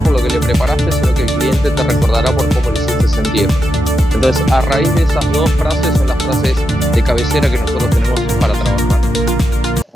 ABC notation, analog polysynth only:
X:1
M:4/4
L:1/8
Q:1/4=122
K:Dm
V:1 name="Analog polysynth"
[DAd]3 [DAd]2 [DAd]3 | [DAd]3 [DAd]2 [DAd]3 | [DAd]3 [DAd]2 [DAd]3 | [DAd]3 [DAd]2 [DAd]3 |
[B,FB]3 [B,FB]2 [B,FB]3 |]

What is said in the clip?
por lo que le preparaste, sino que el cliente te recordará por cómo le hiciste sentir. Entonces, a raíz de esas dos frases son las frases de cabecera que nosotros tenemos para trabajar.